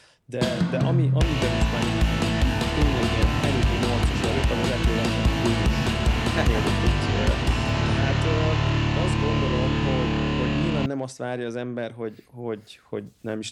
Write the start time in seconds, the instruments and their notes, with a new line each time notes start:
0.41 snare
0.60 high tom
0.81 mid tom
1.21 picked electric bass A1, overdriven electric guitar A2 E3 A3, kick, open hi-hat
1.42 picked electric bass A1, overdriven electric guitar A2 E3 A3, snare
1.61 picked electric bass A1, overdriven electric guitar A2 E3 A3, kick, open hi-hat
1.82 picked electric bass A1, overdriven electric guitar A2 E3 A3, snare
2.01 picked electric bass A1, overdriven electric guitar A2 E3 A3, kick, open hi-hat
2.21 picked electric bass A1, overdriven electric guitar A2 E3 A3, snare
2.42 picked electric bass G1, overdriven electric guitar A2 E3 A3, kick, open hi-hat
2.61 picked electric bass D1, overdriven electric guitar D2 A2 D3, snare
2.81 picked electric bass D1, overdriven electric guitar D2 A2 D3, kick, open hi-hat
3.02 picked electric bass D1, overdriven electric guitar D2 A2 D3, snare
3.22 picked electric bass D1, overdriven electric guitar D2 A2 D3, kick, open hi-hat
3.42 picked electric bass G1, overdriven electric guitar G2 D3 G3, snare
3.63 picked electric bass G1, overdriven electric guitar G2 D3 G3, kick, open hi-hat
3.83 picked electric bass G1, overdriven electric guitar G2 D3 G3, snare
4.03 picked electric bass E1, overdriven electric guitar G2 D3 G3, kick, open hi-hat
4.23 picked electric bass E1, overdriven electric guitar G2 D3 G3, snare
4.43 picked electric bass A1, overdriven electric guitar A2 E3 A3, kick, open hi-hat
4.63 picked electric bass A1, overdriven electric guitar A2 E3 A3, snare
4.83 picked electric bass A1, overdriven electric guitar A2 E3 A3, kick, open hi-hat
5.05 picked electric bass A1, overdriven electric guitar A2 E3 A3, snare
5.25 picked electric bass A1, overdriven electric guitar A2 E3 A3, kick, open hi-hat
5.46 picked electric bass A1, overdriven electric guitar A2 E3 A3, snare
5.66 picked electric bass C#2, overdriven electric guitar A2 E3 A3, kick, open hi-hat
5.86 picked electric bass D1, overdriven electric guitar D2 A2 D3, snare
6.06 picked electric bass D1, overdriven electric guitar D2 A2 D3, kick, open hi-hat
6.26 picked electric bass D1, overdriven electric guitar D2 A2 D3, snare
6.46 picked electric bass D1, overdriven electric guitar D2 A2 D3, kick, open hi-hat
6.67 picked electric bass G1, overdriven electric guitar G2 D3 G3, snare
6.86 picked electric bass G1, overdriven electric guitar G2 D3 G3, kick, snare
7.07 picked electric bass G1, overdriven electric guitar G2 D3 G3
7.27 picked electric bass E1, overdriven electric guitar G2 D3 G3, kick, snare
7.47 picked electric bass D1, overdriven electric guitar D2 A2 D3 A3, kick, crash
7.52 overdriven electric guitar F#4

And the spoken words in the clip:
De, de ami, amiben most már így, így, így tényleg ilyen eléggé morcos vagyok, az az Apple Watch-nak a pulzus mérő funkciója. Tehát azt gondolom, hogy, hogy nyilván nem azt várja az ember, hogy, hogy, hogy nem is